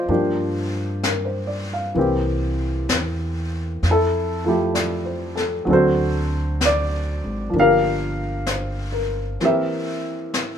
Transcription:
Already playing: A#3 C4 F4 C5 D5 D#5
0.09 G2 F3 A#3 D4 G4, brush sweep
1.03 A#4, brush sweep, snare, hi-hat pedal
1.25 C5
1.47 D5
1.73 F5
1.95 C2 E3 A#3 C4, brush sweep
1.99 G4
2.89 E2, brush sweep, snare, hi-hat pedal
3.83 F2, brush sweep, snare
3.90 E4 A4
4.45 F3 A3 E4
4.49 G4
4.74 D5, brush sweep, snare, hi-hat pedal
5.06 C5
5.36 A4, snare
5.65 D2 F#3 C4 D4, brush sweep
5.70 F#4 A4 C5
6.61 brush sweep, snare, hi-hat pedal
6.66 D5
7.24 G#1
7.50 G1 F3 A#3
7.54 D4, brush sweep
7.60 G4 A#4 F5
8.46 C5, brush sweep, snare, hi-hat pedal
8.92 A#4
9.40 E3 A#3 C4 G4, brush sweep, snare
9.45 A#4 E5
10.34 brush sweep, snare, hi-hat pedal

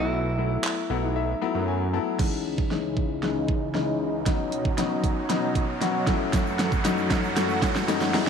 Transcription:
Already playing: B1 F#3 A3 B3 E4
0.00 E4
0.38 F#3 A3 B3 E4
0.64 clap
0.90 B1 F#3 A3 B3 E4 F#5
1.04 D#4
1.16 E5
1.42 F#3 A3 B3 E4
1.55 F#2
1.68 G#5
1.93 F#3 A3 B3 E4 A5
2.19 C#2 C#3 E3 G#3 C#4 D#4, kick, snare, crash, riser
2.58 kick
2.71 E3 G#3 C#4 D#4, snare
2.97 kick
3.23 E3 G#3 C#4 D#4, snare
3.48 kick
3.74 E3 G#3 C#4 D#4, snare
4.26 B2 F#3 B3 C#4 D#4, kick, snare, closed hi-hat
4.52 closed hi-hat
4.65 kick
4.78 F#3 B3 C#4 D#4, snare, closed hi-hat
5.04 kick, closed hi-hat
5.29 F#3 B3 C#4 D#4, snare, closed hi-hat
5.55 kick, closed hi-hat
5.81 F#3 B3 C#4 F#4, snare, closed hi-hat
6.07 F#2 E3 F#3 A3 C#4 E4 F#4, kick, snare, closed hi-hat
6.33 kick, snare, closed hi-hat, shaker
6.46 shaker
6.59 snare, closed hi-hat, shaker
6.72 kick, shaker
6.85 F#3 A3 C#4 D#4, snare, closed hi-hat, shaker
6.98 shaker
7.11 kick, snare, closed hi-hat, shaker
7.24 shaker
7.36 F#3 A3 C#4 F#4, snare, closed hi-hat, shaker
7.50 shaker
7.62 kick, snare, closed hi-hat, shaker
7.75 snare, shaker
7.88 F#3 A3 C#4 D#4, snare, closed hi-hat, shaker
8.01 snare, shaker
8.14 E2 E3 G#3 B3 D#4, snare, open hi-hat

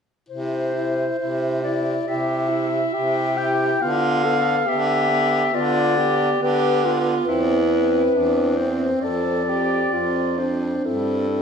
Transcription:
0.29 C3 E4 C5
0.74 E4
1.19 C3 E4
1.63 E4 D5
2.06 C3 E4 G4 E5
2.49 E4
2.94 C3 E4 G4
3.38 E4 G5
3.81 D3 B3 F4 F5
4.25 B3 A4
4.66 D3 B3 G4 E5
5.10 B3
5.54 D3 B3 F4 D5
5.97 B3 G4
6.41 D3 B3 G4 B4
6.85 B3 F4
7.27 E2 C4 E4 B4
7.70 C4
8.14 E2 C4 D4
8.57 C4 C5
9.01 F2 C4 A4 D5
9.45 C4
9.50 G4
9.91 F2 C4 F4
10.38 C4 D4 C5
10.84 G2 C4 E4 A4
11.29 C4

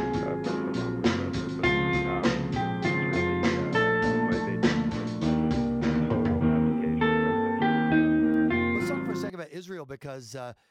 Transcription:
Already playing: G#2 F#3 C4 F4 G#4
0.13 G#1 F#3 C4 F4, kick, closed hi-hat
0.44 G#2 F#3 C4 F4, closed hi-hat
0.74 A#1 F#3 C4 F4, closed hi-hat
1.04 F#1 G#2 F#3 C4 F4, snare, closed hi-hat
1.33 G#1 C4 F4, kick, closed hi-hat
1.37 F#3
1.49 closed hi-hat
1.63 C#2 C#3 F3 G#3 C4 F4, kick, closed hi-hat
1.93 C#2 F3 G#3 C4, kick, closed hi-hat
2.23 C2 C#3 F3 G#3 C4, snare, closed hi-hat
2.52 A#1 G#3 C4 G4, kick, closed hi-hat
2.57 F3
2.82 G#1 C#3 F3 G#3 C4 F4, closed hi-hat
3.13 F1 F3 G#3 C4 F4, closed hi-hat
3.43 C#3 F3 G#3 C4, snare, closed hi-hat
3.73 A#1 F3 A3 D4 A4, closed hi-hat
4.02 A#2 F3 A3 D4, kick, closed hi-hat
4.32 F3 A3 D4, kick, closed hi-hat
4.47 A#1
4.61 D2 A#2 F3 A3 D4, snare, closed hi-hat
4.91 A#1 F3 A3 D4, kick, snare, closed hi-hat
5.07 closed hi-hat
5.21 D#2 D#3 A#3 D4 G4, closed hi-hat
5.51 C2 A#3 D4 G4, kick, closed hi-hat
5.81 D2 D#3 A#3 D4 G4, snare
5.95 high tom
6.10 D#2 A#3 D4 G4, mid tom
6.25 floor tom
6.40 D#2 D#3 A#3 C4 G4
6.69 A#3 C4 G4
6.86 D#2
7.00 D#3 A#3 C4 G4 A4
7.29 G2 A#3 C4 G4
7.59 D#3 A#3 C4 G4
7.90 D#2 A#3 C4 D#4 G4
8.19 D#3 A#3 C4 G4
8.48 F1 A#3 C4 F4 G4
8.78 G#1 G#2 F#3 C4 F4
9.07 F#3 C4 F4

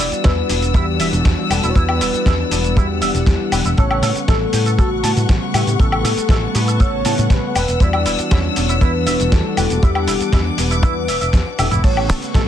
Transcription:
Already playing: E3 G3 B3 D4 F#4 D5 F#5 E6
0.12 muted picked electric bass stroke, closed hi-hat, shaker
0.24 E2 E4 B4, kick, snare, closed hi-hat, shaker
0.49 E1 D4, open hi-hat, shaker
0.62 closed hi-hat, shaker
0.74 E2 E4 G4, kick, closed hi-hat, shaker
0.99 E1 E3 G3 B3 D4 F#4 E5, open hi-hat, shaker
1.13 E1, closed hi-hat, shaker
1.25 E2, kick, snare, closed hi-hat, shaker
1.50 E1 A4 B4, open hi-hat, high woodblock, shaker
1.63 E1 E4, closed hi-hat, shaker
1.69 C#5
1.75 E2 E3 G3 B3 D4 E4 F#4 B4, kick, closed hi-hat, shaker
1.89 E4, high woodblock
2.01 E1 E4, open hi-hat, shaker
2.14 muted picked electric bass stroke, closed hi-hat, shaker
2.26 E2 E4, kick, snare, closed hi-hat, shaker
2.51 E1 D4 B4, open hi-hat, shaker
2.64 closed hi-hat, shaker
2.76 E2 E4 G4, kick, closed hi-hat, shaker
3.01 E1 E3 G3 B3 D4 E5 F#5, open hi-hat, shaker
3.14 E1, closed hi-hat, shaker
3.26 E2, kick, snare, closed hi-hat, shaker
3.52 E1 B4, open hi-hat, high woodblock, shaker
3.65 E1 E4, closed hi-hat, shaker
3.78 A1 C#3 G3 A3 B3 A4 B4 C#5 F#5 C#6, kick, closed hi-hat, shaker
3.91 A4, high woodblock
4.02 A2 A4, open hi-hat, shaker
4.15 muted picked electric bass stroke, closed hi-hat, shaker
4.28 A1 A4, kick, snare, closed hi-hat, shaker
4.53 A2 G4, open hi-hat, shaker
4.66 A4, closed hi-hat, shaker
4.78 A1 F#4 A4, kick, closed hi-hat, shaker
5.03 A2 C#3 G3 A3 B3 F#5 A5, open hi-hat, shaker
5.17 A2, closed hi-hat, shaker
5.29 A1, kick, snare, closed hi-hat, shaker
5.54 A2 G4 E5, open hi-hat, high woodblock, shaker
5.67 A2, closed hi-hat, shaker
5.79 A1 C#3 G3 A3 B3 A4 F#5 A5, kick, closed hi-hat, shaker
5.92 A4, high woodblock
6.04 A2 A4, open hi-hat, shaker
6.18 muted picked electric bass stroke, closed hi-hat, shaker
6.29 A1 A4, kick, snare, closed hi-hat, shaker
6.55 A2 G4 B4, open hi-hat, shaker
6.68 A4, closed hi-hat, shaker
6.80 A1 A4 C#5, kick, closed hi-hat, shaker
7.04 A2 C#3 G3 A3 B3 F#5 A5, open hi-hat, shaker
7.18 A2, closed hi-hat, shaker
7.30 A1 B4, kick, snare, closed hi-hat, shaker
7.56 E1 D4 B4 E6, open hi-hat, high woodblock, shaker
7.68 E1, closed hi-hat, shaker
7.79 E2 E3 G3 B3 D4 E4 F#4 D5, kick, closed hi-hat, shaker
7.93 E4, high woodblock
8.06 E1 E4, open hi-hat, shaker
8.19 muted picked electric bass stroke, closed hi-hat, shaker
8.31 E2 E4 C#5, kick, snare, closed hi-hat, shaker
8.56 E1 D4, open hi-hat, shaker
8.69 E4, closed hi-hat, shaker
8.81 E2 E4 B4, kick, closed hi-hat, shaker
9.05 E1 E3 G3 B3 D4 F#4 E5, open hi-hat, shaker
9.20 E1, closed hi-hat, shaker
9.32 E2 A4, kick, snare, closed hi-hat, shaker
9.57 E1 B4 D6, open hi-hat, high woodblock, shaker
9.70 E1, closed hi-hat, shaker
9.81 E2 E3 G3 B3 D4 E4 G4 F#5, kick, closed hi-hat, shaker
9.95 E4, high woodblock
10.08 E1 E4, open hi-hat, shaker
10.21 muted picked electric bass stroke, closed hi-hat, shaker
10.33 E2 E4, kick, snare, closed hi-hat, shaker
10.58 E1 D4 B4, open hi-hat, shaker
10.71 E4, closed hi-hat, shaker
10.83 E2 E4, kick, closed hi-hat, shaker
11.08 E1 E5, open hi-hat, shaker
11.21 E1 E5, closed hi-hat, shaker
11.33 E2, kick, snare, closed hi-hat, shaker
11.58 E1 E3 G3 B3 D4 A4 E5, open hi-hat, high tom, high woodblock, shaker
11.71 E1 E4, closed hi-hat, mid tom, shaker
11.83 A1 C#3 G3 A3 B3 A4 B4 C#5 F#5 C#6, kick, closed hi-hat, crash, shaker
11.96 A4, high woodblock
12.09 A2 A4, open hi-hat, shaker
12.22 muted picked electric bass stroke, closed hi-hat, shaker
12.34 A1 A4, kick, snare, closed hi-hat, shaker

